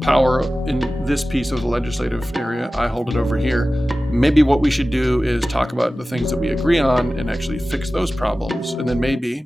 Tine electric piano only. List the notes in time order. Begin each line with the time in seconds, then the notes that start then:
0.00 E3 B3
0.05 G4 F#5
0.10 C#5
2.35 G5
3.07 B2 B3
3.12 D4 A4
3.17 C#5
6.14 E3 B3
6.19 F#4 G4
6.25 C#5
8.48 E3 B3 F#4
8.52 G4 E5